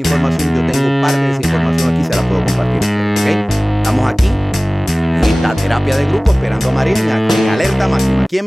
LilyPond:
<<
  \new Staff \with { instrumentName = "Picked electric bass" } { \clef bass \time 6/8 \key cis \phrygian \tempo 4. = 58 e,8 e,8 cis4 e,4 | b,,8 b,,8 gis,4 gis,,4 | g,,8 g,,8 e,4 g,,4 | c,8 c,8 a,4 c,4 | }
  \new DrumStaff \with { instrumentName = "Drums" } \drummode { \time 6/8 hh8 hh8 hh8 hh8 hh8 hh8 | hh8 hh8 hh8 hh8 hh8 hh8 | <hh bd>8 hh8 hh8 <hh bd sn>8 hh8 hh8 | <hh bd>8 hh8 hh8 <hh sn>8 hh8 hh8 | }
>>